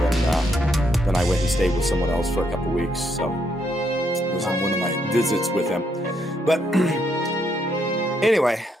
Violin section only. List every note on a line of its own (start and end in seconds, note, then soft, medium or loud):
1.15 1.68 C5 medium
1.77 2.30 A#4 medium
2.38 2.66 F4 medium
2.79 3.07 C5 medium
3.20 3.48 A#4 medium
3.61 4.35 C5 medium
4.44 4.97 C#5 medium
5.05 5.59 C5 medium
5.67 5.95 G#4 medium
6.08 6.36 C#5 medium
6.49 6.77 C5 medium
6.90 7.64 A#4 medium
7.72 8.26 C5 medium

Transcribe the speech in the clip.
then uh, then I went and stayed with someone else for a couple weeks. So was wow. in one of my visits with him, but. anyway,